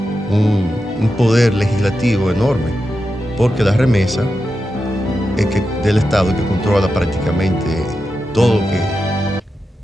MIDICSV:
0, 0, Header, 1, 9, 480
1, 0, Start_track
1, 0, Key_signature, 1, "major"
1, 0, Tempo, 622407
1, 790, Time_signature, 4, 2, 24, 8
1, 3664, Tempo, 607903
1, 6064, Tempo, 591716
1, 7369, End_track
2, 0, Start_track
2, 0, Title_t, "Violin section"
2, 0, Program_c, 0, 48
2, 0, Note_on_c, 0, 79, 56
2, 302, Note_off_c, 0, 79, 0
2, 306, Note_on_c, 0, 78, 64
2, 669, Note_off_c, 0, 78, 0
2, 681, Note_on_c, 0, 76, 56
2, 795, Note_on_c, 0, 74, 75
2, 796, Note_off_c, 0, 76, 0
2, 2441, Note_off_c, 0, 74, 0
2, 2469, Note_on_c, 0, 76, 57
2, 2705, Note_off_c, 0, 76, 0
2, 2723, Note_on_c, 0, 75, 65
2, 3073, Note_on_c, 0, 78, 68
2, 3076, Note_off_c, 0, 75, 0
2, 3431, Note_off_c, 0, 78, 0
2, 3435, Note_on_c, 0, 79, 60
2, 3666, Note_off_c, 0, 79, 0
2, 3674, Note_on_c, 0, 81, 69
2, 3904, Note_off_c, 0, 81, 0
2, 3913, Note_on_c, 0, 83, 57
2, 4138, Note_off_c, 0, 83, 0
2, 4151, Note_on_c, 0, 81, 78
2, 4379, Note_off_c, 0, 81, 0
2, 4391, Note_on_c, 0, 79, 72
2, 4622, Note_off_c, 0, 79, 0
2, 4628, Note_on_c, 0, 78, 86
2, 5106, Note_off_c, 0, 78, 0
2, 5116, Note_on_c, 0, 81, 89
2, 5341, Note_on_c, 0, 79, 81
2, 5344, Note_off_c, 0, 81, 0
2, 5461, Note_off_c, 0, 79, 0
2, 5473, Note_on_c, 0, 76, 71
2, 5570, Note_on_c, 0, 78, 68
2, 5588, Note_off_c, 0, 76, 0
2, 6055, Note_off_c, 0, 78, 0
2, 6544, Note_on_c, 0, 79, 105
2, 7369, Note_off_c, 0, 79, 0
2, 7369, End_track
3, 0, Start_track
3, 0, Title_t, "Violin section"
3, 0, Program_c, 1, 48
3, 68, Note_on_c, 1, 69, 47
3, 784, Note_on_c, 1, 67, 55
3, 792, Note_off_c, 1, 69, 0
3, 1736, Note_off_c, 1, 67, 0
3, 1766, Note_on_c, 1, 71, 49
3, 1998, Note_on_c, 1, 69, 47
3, 2002, Note_off_c, 1, 71, 0
3, 2232, Note_on_c, 1, 67, 51
3, 2236, Note_off_c, 1, 69, 0
3, 2694, Note_off_c, 1, 67, 0
3, 2694, Note_on_c, 1, 72, 55
3, 3183, Note_off_c, 1, 72, 0
3, 3190, Note_on_c, 1, 71, 59
3, 3429, Note_off_c, 1, 71, 0
3, 3438, Note_on_c, 1, 69, 53
3, 3662, Note_off_c, 1, 69, 0
3, 3670, Note_on_c, 1, 67, 47
3, 4130, Note_off_c, 1, 67, 0
3, 4137, Note_on_c, 1, 72, 55
3, 4618, Note_on_c, 1, 71, 67
3, 4619, Note_off_c, 1, 72, 0
3, 5578, Note_on_c, 1, 69, 62
3, 5581, Note_off_c, 1, 71, 0
3, 5820, Note_on_c, 1, 66, 57
3, 5821, Note_off_c, 1, 69, 0
3, 6060, Note_off_c, 1, 66, 0
3, 6060, Note_on_c, 1, 71, 64
3, 6297, Note_off_c, 1, 71, 0
3, 6299, Note_on_c, 1, 69, 55
3, 6539, Note_off_c, 1, 69, 0
3, 6543, Note_on_c, 1, 71, 65
3, 6768, Note_on_c, 1, 76, 69
3, 6781, Note_off_c, 1, 71, 0
3, 7009, Note_on_c, 1, 74, 68
3, 7015, Note_off_c, 1, 76, 0
3, 7369, Note_off_c, 1, 74, 0
3, 7369, End_track
4, 0, Start_track
4, 0, Title_t, "Viola section"
4, 0, Program_c, 2, 48
4, 0, Note_on_c, 2, 59, 46
4, 0, Note_on_c, 2, 71, 43
4, 763, Note_off_c, 2, 71, 0
4, 781, Note_on_c, 2, 67, 50
4, 2670, Note_off_c, 2, 67, 0
4, 2677, Note_off_c, 2, 59, 0
4, 2706, Note_on_c, 2, 57, 54
4, 2706, Note_on_c, 2, 69, 53
4, 6508, Note_off_c, 2, 57, 0
4, 6508, Note_off_c, 2, 69, 0
4, 6545, Note_on_c, 2, 59, 60
4, 6545, Note_on_c, 2, 64, 66
4, 7369, Note_off_c, 2, 59, 0
4, 7369, Note_off_c, 2, 64, 0
4, 7369, End_track
5, 0, Start_track
5, 0, Title_t, "French horn section"
5, 0, Program_c, 3, 60
5, 0, Note_on_c, 3, 59, 50
5, 0, Note_on_c, 3, 62, 44
5, 758, Note_off_c, 3, 59, 0
5, 788, Note_on_c, 3, 55, 51
5, 2673, Note_off_c, 3, 55, 0
5, 2674, Note_off_c, 3, 62, 0
5, 2708, Note_on_c, 3, 57, 57
5, 2718, Note_on_c, 3, 60, 57
5, 4488, Note_off_c, 3, 60, 0
5, 4622, Note_on_c, 3, 62, 60
5, 6509, Note_off_c, 3, 57, 0
5, 6510, Note_off_c, 3, 62, 0
5, 6522, Note_on_c, 3, 59, 62
5, 6533, Note_on_c, 3, 64, 62
5, 7369, Note_off_c, 3, 59, 0
5, 7369, Note_off_c, 3, 64, 0
5, 7369, End_track
6, 0, Start_track
6, 0, Title_t, "Grand piano"
6, 0, Program_c, 4, 0
6, 0, Control_c, 4, 64, 127
6, 0, Note_on_c, 4, 43, 45
6, 0, Note_on_c, 4, 50, 39
6, 0, Note_on_c, 4, 62, 40
6, 0, Note_on_c, 4, 71, 47
6, 59, Note_off_c, 4, 50, 0
6, 59, Note_on_c, 4, 50, 38
6, 315, Note_off_c, 4, 62, 0
6, 315, Note_on_c, 4, 62, 48
6, 450, Note_off_c, 4, 50, 0
6, 549, Note_off_c, 4, 71, 0
6, 549, Note_on_c, 4, 71, 42
6, 697, Note_off_c, 4, 62, 0
6, 760, Note_off_c, 4, 43, 0
6, 780, Note_on_c, 4, 35, 57
6, 790, Note_off_c, 4, 71, 0
6, 806, Control_c, 4, 64, 0
6, 949, Control_c, 4, 64, 127
6, 1032, Note_on_c, 4, 47, 40
6, 1275, Note_on_c, 4, 67, 44
6, 1421, Note_off_c, 4, 47, 0
6, 1524, Note_on_c, 4, 71, 48
6, 1661, Note_off_c, 4, 67, 0
6, 1724, Note_off_c, 4, 35, 0
6, 1762, Note_on_c, 4, 35, 49
6, 1906, Note_off_c, 4, 71, 0
6, 1992, Note_on_c, 4, 47, 40
6, 2227, Note_on_c, 4, 67, 46
6, 2373, Note_off_c, 4, 47, 0
6, 2473, Note_on_c, 4, 71, 45
6, 2606, Note_off_c, 4, 67, 0
6, 2679, Note_off_c, 4, 35, 0
6, 2696, Note_on_c, 4, 36, 60
6, 2707, Note_off_c, 4, 71, 0
6, 2718, Control_c, 4, 64, 0
6, 2830, Control_c, 4, 64, 127
6, 2939, Note_on_c, 4, 43, 44
6, 3183, Note_on_c, 4, 67, 47
6, 3330, Note_off_c, 4, 43, 0
6, 3425, Note_on_c, 4, 69, 58
6, 3566, Note_off_c, 4, 67, 0
6, 3629, Note_off_c, 4, 36, 0
6, 3658, Note_on_c, 4, 36, 57
6, 3802, Note_off_c, 4, 69, 0
6, 3903, Note_on_c, 4, 43, 51
6, 4130, Note_on_c, 4, 67, 54
6, 4282, Note_off_c, 4, 43, 0
6, 4388, Note_on_c, 4, 69, 51
6, 4519, Note_off_c, 4, 67, 0
6, 4588, Note_off_c, 4, 36, 0
6, 4624, Note_on_c, 4, 38, 65
6, 4625, Note_off_c, 4, 69, 0
6, 4634, Control_c, 4, 64, 0
6, 4742, Control_c, 4, 64, 127
6, 4865, Note_on_c, 4, 45, 48
6, 5117, Note_on_c, 4, 66, 50
6, 5247, Note_off_c, 4, 45, 0
6, 5351, Note_on_c, 4, 69, 58
6, 5493, Note_off_c, 4, 66, 0
6, 5555, Note_off_c, 4, 38, 0
6, 5592, Note_on_c, 4, 38, 57
6, 5731, Note_off_c, 4, 69, 0
6, 5825, Note_on_c, 4, 45, 53
6, 6067, Note_on_c, 4, 66, 60
6, 6207, Note_off_c, 4, 45, 0
6, 6314, Note_on_c, 4, 69, 53
6, 6448, Note_off_c, 4, 66, 0
6, 6516, Note_off_c, 4, 38, 0
6, 6546, Note_off_c, 4, 69, 0
6, 6554, Control_c, 4, 64, 0
6, 6554, Note_on_c, 4, 43, 70
6, 6672, Control_c, 4, 64, 127
6, 6785, Note_on_c, 4, 50, 52
6, 7023, Note_on_c, 4, 64, 57
6, 7168, Note_off_c, 4, 50, 0
6, 7261, Note_on_c, 4, 71, 59
6, 7369, Note_off_c, 4, 43, 0
6, 7369, Note_off_c, 4, 64, 0
6, 7369, Note_off_c, 4, 71, 0
6, 7369, End_track
7, 0, Start_track
7, 0, Title_t, "Cello section"
7, 0, Program_c, 5, 48
7, 0, Note_on_c, 5, 55, 49
7, 308, Note_off_c, 5, 55, 0
7, 309, Note_on_c, 5, 54, 48
7, 670, Note_off_c, 5, 54, 0
7, 670, Note_on_c, 5, 52, 51
7, 790, Note_off_c, 5, 52, 0
7, 794, Note_on_c, 5, 50, 47
7, 2441, Note_off_c, 5, 50, 0
7, 2471, Note_on_c, 5, 52, 54
7, 2701, Note_off_c, 5, 52, 0
7, 2705, Note_on_c, 5, 51, 50
7, 3064, Note_on_c, 5, 54, 58
7, 3068, Note_off_c, 5, 51, 0
7, 3427, Note_off_c, 5, 54, 0
7, 3427, Note_on_c, 5, 55, 52
7, 3662, Note_off_c, 5, 55, 0
7, 3667, Note_on_c, 5, 57, 58
7, 3901, Note_off_c, 5, 57, 0
7, 3904, Note_on_c, 5, 59, 62
7, 4138, Note_off_c, 5, 59, 0
7, 4142, Note_on_c, 5, 57, 58
7, 4379, Note_off_c, 5, 57, 0
7, 4384, Note_on_c, 5, 55, 60
7, 4613, Note_on_c, 5, 54, 62
7, 4623, Note_off_c, 5, 55, 0
7, 5089, Note_off_c, 5, 54, 0
7, 5105, Note_on_c, 5, 57, 69
7, 5343, Note_off_c, 5, 57, 0
7, 5349, Note_on_c, 5, 55, 61
7, 5465, Note_off_c, 5, 55, 0
7, 5470, Note_on_c, 5, 52, 66
7, 5586, Note_off_c, 5, 52, 0
7, 5589, Note_on_c, 5, 54, 60
7, 6065, Note_off_c, 5, 54, 0
7, 6535, Note_on_c, 5, 55, 74
7, 7369, Note_off_c, 5, 55, 0
7, 7369, End_track
8, 0, Start_track
8, 0, Title_t, "Timpani"
8, 0, Program_c, 6, 47
8, 4614, Note_on_c, 6, 50, 51
8, 5307, Note_off_c, 6, 50, 0
8, 7369, End_track
9, 0, Start_track
9, 0, Title_t, "Double bass section"
9, 0, Program_c, 7, 48
9, 0, Note_on_c, 7, 31, 50
9, 760, Note_off_c, 7, 31, 0
9, 795, Note_on_c, 7, 35, 50
9, 2677, Note_off_c, 7, 35, 0
9, 2708, Note_on_c, 7, 36, 61
9, 4618, Note_on_c, 7, 38, 66
9, 4620, Note_off_c, 7, 36, 0
9, 6508, Note_off_c, 7, 38, 0
9, 6541, Note_on_c, 7, 31, 69
9, 7369, Note_off_c, 7, 31, 0
9, 7369, End_track
0, 0, End_of_file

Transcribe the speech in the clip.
un, un poder legislativo enorme, porque la remesa es que, del Estado que controla prácticamente todo lo que